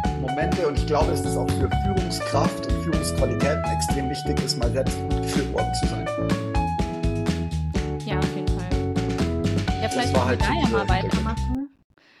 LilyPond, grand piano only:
\new Staff \with { instrumentName = "Grand piano" } { \time 4/4 \key fis \minor \tempo 4 = 125 fis''8 fis''2. fis''8~ | fis''8 d''8 cis''4 d''4 e''8 gis''8 | fis''2.~ fis''8 fis''8~ | fis''8 d''8 cis''8 gis''2~ gis''8~ |
gis''2. r4 | fis''4 r8 a''2~ a''8 | }